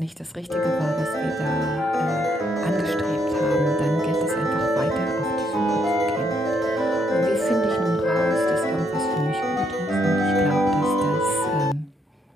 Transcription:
0.49 bassoon A2, harpsichord A2, oboe A4, flute C5
0.65 harpsichord C4
0.81 harpsichord E4, flute D5
0.98 harpsichord A4
1.13 harpsichord C4, oboe G4, flute E5
1.30 harpsichord E4
1.44 harpsichord C4, flute A5
1.62 harpsichord A4
1.76 oboe F4, flute G5
1.93 harpsichord B3
2.06 harpsichord D4, flute F5
2.24 harpsichord B4
2.39 bassoon G#2, harpsichord G#2, oboe E4, flute E5
2.56 harpsichord D4
2.69 harpsichord E4, flute D5
2.85 harpsichord B4, flute E5
3.00 harpsichord D4, oboe B4, flute D5
3.18 harpsichord E4
3.32 harpsichord D4, flute C5
3.51 harpsichord B4
3.63 harpsichord E4, flute D5
3.83 harpsichord B4
3.95 harpsichord A4, flute E5
4.14 harpsichord B4
4.28 bassoon A2, harpsichord A2, oboe A4, flute C5
4.45 harpsichord C4
4.60 harpsichord E4, flute D5
4.76 harpsichord C5
4.90 harpsichord C4, oboe C5, flute E5
5.07 harpsichord E4
5.21 harpsichord C4, flute A5
5.38 harpsichord C5
5.52 bassoon G#2, harpsichord G#2, oboe B4, flute G#5
5.69 harpsichord D4
5.83 harpsichord E4, flute F5
6.00 harpsichord B4
6.14 harpsichord A2, bassoon A2, oboe C5, flute E5
6.31 harpsichord C4
6.45 harpsichord E4, flute D5
6.62 harpsichord A4, flute E5
6.77 harpsichord C4, oboe B4, flute D5
6.92 harpsichord E4
7.08 harpsichord C4, flute C5
7.23 harpsichord A4
7.39 harpsichord E4, oboe A4, flute D5
7.53 harpsichord A4
7.70 harpsichord G4, flute E5
7.86 harpsichord A4
8.01 oboe E4, flute C5
8.16 harpsichord C4
8.31 harpsichord E4, flute D5
8.46 harpsichord F#4
8.63 harpsichord C4, oboe F#4, flute E5
8.78 harpsichord E4
8.93 harpsichord C4, flute A5
9.10 harpsichord F#4
9.25 flute G5
9.42 harpsichord B3
9.56 harpsichord D#4, flute F#5
9.73 harpsichord B4
9.87 bassoon G2, harpsichord G2, oboe G4, flute E5
10.04 harpsichord B3
10.19 harpsichord E4, flute F#5
10.35 harpsichord B4
10.50 harpsichord B3, oboe B4, flute G5
10.67 harpsichord E4
10.81 harpsichord B3, flute C6
10.98 harpsichord B4
11.12 bassoon A2, harpsichord A2, flute B5
11.29 harpsichord A3
11.42 harpsichord F#4, flute A5
11.60 harpsichord C5

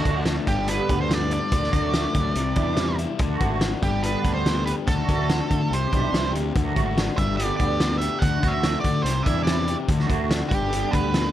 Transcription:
Already playing: clean electric guitar D3 A3 D4 F#4, overdriven electric guitar D3
0.05 fingered electric bass D2, overdriven electric guitar D4, kick, closed hi-hat
0.25 overdriven electric guitar A3, snare, closed hi-hat
0.46 fingered electric bass G1, overdriven electric guitar G2, clean electric guitar D3 G3, lead electric guitar G4, kick, closed hi-hat
0.68 overdriven electric guitar D4, lead electric guitar B4, closed hi-hat
0.89 fingered electric bass D2, overdriven electric guitar B3, kick, closed hi-hat
1.01 lead electric guitar C5
1.10 overdriven electric guitar G3, lead electric guitar D5, snare, closed hi-hat
1.31 overdriven electric guitar D4, lead electric guitar D5, closed hi-hat
1.52 fingered electric bass D2, overdriven electric guitar D3, clean electric guitar D4 F#4, kick, closed hi-hat
1.63 snare
1.73 fingered electric bass D2, overdriven electric guitar D4, kick, closed hi-hat
1.93 overdriven electric guitar A3, snare, closed hi-hat
2.14 fingered electric bass D2, overdriven electric guitar F#3, kick, closed hi-hat
2.35 fingered electric bass C2, overdriven electric guitar C3, clean electric guitar G3 G4, closed hi-hat
2.56 fingered electric bass E2, overdriven electric guitar D4, kick, closed hi-hat
2.77 overdriven electric guitar G3, snare, closed hi-hat
2.99 overdriven electric guitar E4, closed hi-hat
3.17 fingered electric bass D2, clean electric guitar D3 A3 D4 F#4, overdriven electric guitar D3, kick, closed hi-hat
3.40 fingered electric bass G#1, overdriven electric guitar F#4, kick, closed hi-hat
3.61 overdriven electric guitar D4, snare, closed hi-hat
3.82 fingered electric bass G1, overdriven electric guitar G3, clean electric guitar G3 B3 D4 G4, lead electric guitar G4, kick, closed hi-hat
4.03 overdriven electric guitar G4, lead electric guitar B4, closed hi-hat
4.24 fingered electric bass D2, overdriven electric guitar D4, kick, closed hi-hat
4.34 lead electric guitar C5
4.45 overdriven electric guitar B3, snare, closed hi-hat
4.66 overdriven electric guitar G4, lead electric guitar B4, closed hi-hat
4.85 fingered electric bass D2, clean electric guitar D3 F#3 A3 D4 F#4, overdriven electric guitar D3, lead electric guitar A4, kick, closed hi-hat
5.08 fingered electric bass D2, overdriven electric guitar F#4, kick, closed hi-hat
5.29 overdriven electric guitar D4, snare, closed hi-hat
5.50 fingered electric bass D3, overdriven electric guitar A3, kick, closed hi-hat
5.71 fingered electric bass C2, overdriven electric guitar C3, clean electric guitar E3 D4 G4, lead electric guitar C5, closed hi-hat
5.92 fingered electric bass B1, overdriven electric guitar D4, kick, closed hi-hat
6.12 fingered electric bass C2, overdriven electric guitar C4, snare, closed hi-hat
6.32 fingered electric bass D2, overdriven electric guitar G4, closed hi-hat
6.54 fingered electric bass D2, clean electric guitar D3 F#3 A3 D4 F#4, overdriven electric guitar D3, kick, closed hi-hat
6.76 fingered electric bass G#1, overdriven electric guitar F#4, kick, closed hi-hat
6.98 overdriven electric guitar D4, snare, closed hi-hat
7.17 fingered electric bass G1, overdriven electric guitar G3, clean electric guitar D4 G4, lead electric guitar E5, kick, closed hi-hat
7.37 overdriven electric guitar G4, lead electric guitar D5, closed hi-hat
7.56 fingered electric bass D2, lead electric guitar D5, kick, closed hi-hat
7.61 overdriven electric guitar D4
7.80 overdriven electric guitar B3, snare, closed hi-hat
7.98 overdriven electric guitar G4, lead electric guitar E5, closed hi-hat
8.19 fingered electric bass D2, clean electric guitar D3 A3, overdriven electric guitar D3, lead electric guitar F#5, kick, closed hi-hat
8.24 clean electric guitar D4 F#4
8.43 fingered electric bass D2, overdriven electric guitar F#4, kick, closed hi-hat
8.48 lead electric guitar E5
8.63 overdriven electric guitar D4, snare, closed hi-hat
8.80 fingered electric bass D3, lead electric guitar D5
8.84 overdriven electric guitar A3, kick, closed hi-hat
9.02 fingered electric bass C2, overdriven electric guitar C3, lead electric guitar C5, closed hi-hat
9.06 clean electric guitar E4
9.23 fingered electric bass E2, overdriven electric guitar D4, lead electric guitar E5, kick, closed hi-hat
9.43 lead electric guitar D5, snare, closed hi-hat
9.48 overdriven electric guitar C4
9.68 overdriven electric guitar G4, closed hi-hat
9.87 fingered electric bass D2, clean electric guitar D3 A3 D4 F#4, overdriven electric guitar D3, kick, closed hi-hat
10.00 snare
10.09 fingered electric bass D2, overdriven electric guitar F#4, kick, closed hi-hat
10.30 overdriven electric guitar D4, snare, closed hi-hat
10.49 fingered electric bass G1, overdriven electric guitar G3, lead electric guitar G4, clean electric guitar G4, kick, closed hi-hat
10.71 overdriven electric guitar G4, closed hi-hat
10.91 fingered electric bass D2, overdriven electric guitar D4, lead electric guitar B4, kick, closed hi-hat
11.12 overdriven electric guitar B3, snare, closed hi-hat

